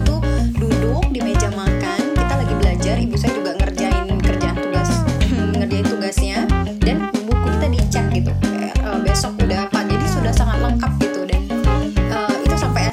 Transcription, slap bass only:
X:1
M:4/4
L:1/16
Q:1/4=93
K:Bbdor
V:1 name="Slap bass" clef=bass
B,,,3 ^C,, B,,,2 z2 A,, z B,, z2 B,,, A,,, =A,,, | B,,,3 ^C,, z4 z B,,, A,, B,,, z A,,, B,,, _F,,, | F,,3 _G,, z4 F,, z F, z2 F,, E,, _F,, | F,,,3 _G,,, z4 F,,, z F,, z2 F,,, A,,, =A,,, |
B,,,3 ^C,, z4 B,,, z B,, z2 C,, A,,, =A,,, |]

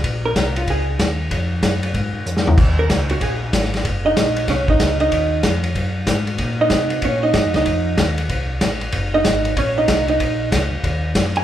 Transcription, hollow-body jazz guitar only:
X:1
M:4/4
L:1/8
Q:"Swing" 1/4=189
K:Bbm
V:1 name="Hollow-body jazz guitar"
z B2 F A z3 | z8 | z B2 G A z3 | z [Ee]3 [Dd] [Ee]2 [Ee]- |
[Ee]2 z6 | z [Ee]3 [Dd] [Ee]2 [Ee]- | [Ee]2 z6 | z [Ee]3 [Dd] [Ee]2 [Ee]- |
[Ee]2 z4 z a |]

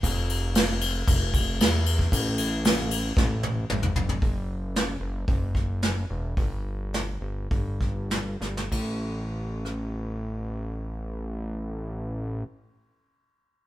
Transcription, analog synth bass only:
X:1
M:4/4
L:1/8
Q:1/4=108
K:Emix
V:1 name="Analog synth bass" clef=bass
=F,,,4 F,,,2 E,,2 | A,,,4 A,,,2 G,,, F,,, | F,,,3 F,,, F,,,3 E,,, | =G,,,3 G,,, G,,,3 G,,, |
A,,,8- | A,,,8 |]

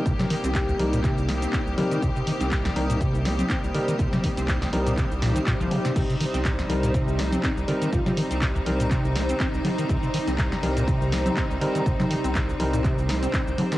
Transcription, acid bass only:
X:1
M:4/4
L:1/16
Q:"Swing 16ths" 1/4=122
K:Cm
V:1 name="Acid bass" clef=bass
C, C, E, C z C,, F, B,, C,2 B, C C z D, E, | C, C, E, C z C,, F, B,, C,2 B, C C z D, E, | C, C, E, C z C,, F, B,, C, z B,, E, B,, F, C, C, | C, C, E, C C, C,, F, B,, C,2 B, C C z D, E, |
C, C, E, C C, C,, F, B,, C,2 B, C C z D, E, | C, C, E, C C, C,, F, B,, C,2 B, C C z D, E, | C, C, E, C C, C,, F, B,, C,2 B, C C z D, E, |]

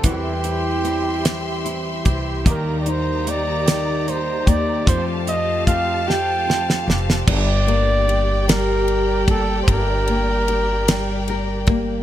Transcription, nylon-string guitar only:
X:1
M:6/8
L:1/8
Q:3/8=50
K:Gm
V:1 name="Nylon-string guitar"
=E, =E C G E C | E, E B, G E B, | F, F C G F C | G,, B, G G,2 B, |
G,, B, G G, B B, |]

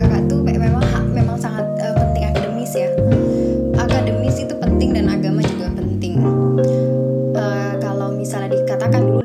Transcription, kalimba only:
X:1
M:4/4
L:1/8
Q:"Swing 16ths" 1/4=78
K:Cm
V:1 name="Kalimba"
B2 d2 e f d c | B2 e4- e z | z c2 e d2 c2 |]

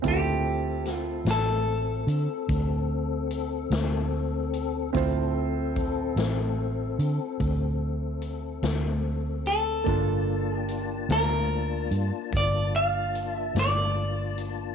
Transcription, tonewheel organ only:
X:1
M:12/8
L:1/8
Q:3/8=49
K:Dm
V:1 name="Tonewheel organ"
[^C,B,A] [=CA]8- [CA]3 | [CA]12 | [B,DFa]12 |]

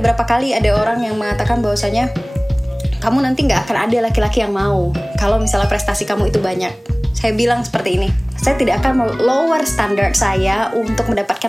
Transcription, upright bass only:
X:1
M:4/4
L:1/16
Q:"Swing 16ths" 1/4=86
K:Elyd
V:1 name="Upright bass" clef=bass
=A,,,2 z A,,, z3 A,,,4- A,,, z2 B,,,2- | B,,,3 F,,, z3 A,,, z2 C,,2 z2 G,,,2- | G,,,2 z F,,, z3 F,,, B,,,4 z2 B,,,2 | E,,,3 G,,, z3 B,,, z2 B,,,2 z2 =A,,,2 |]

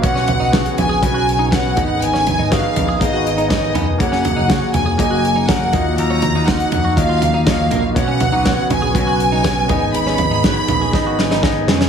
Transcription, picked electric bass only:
X:1
M:4/4
L:1/16
Q:1/4=121
K:G#dor
V:1 name="Picked electric bass" clef=bass
B,,,3 B,,,2 z A,,,2 B,,,6 G,,,2 | G,,,3 G,,,2 z A,,,2 G,,,6 E,,,2 | F,,,3 F,,,2 z E,,,2 F,,,6 D,,2 | D,,3 D,,2 z E,,2 D,,6 A,,,2 |
B,,,3 B,,,2 z A,,,2 B,,,6 G,,,2 | G,,,3 G,,,2 z A,,,2 G,,,6 E,,,2 |]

